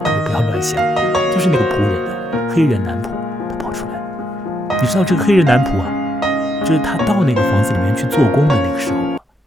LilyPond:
<<
  \new Staff \with { instrumentName = "Upright piano" } { \time 3/4 \key bes \minor \tempo 4 = 79 ees''4 f''16 ees''16 des''8 c''4 | bes'2 r4 | ees''4 f''4 ees''4 | des''8 c''4 bes'8 des''4 | }
  \new Staff \with { instrumentName = "Upright piano" } { \time 3/4 \key bes \minor \tuplet 3/2 { ees8 bes8 ges'8 bes8 ges8 bes8 ges'8 bes8 ges8 } | \tuplet 3/2 { bes,8 aes8 f'8 aes8 f8 aes8 f'8 aes8 f8 } | aes,8 <aes des'>8 des'8 <aes des'>8 des'8 <aes des'>8 | bes,8 <f des'>8 <bes des'>8 <f des'>8 <bes des'>8 <f des'>8 | }
>>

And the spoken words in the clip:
各位不要乱想，就是那个仆人啊，黑人男仆，他跑出来了。你知道这个黑人男仆啊，就是他到那个房子里面去做工的那个时候啊，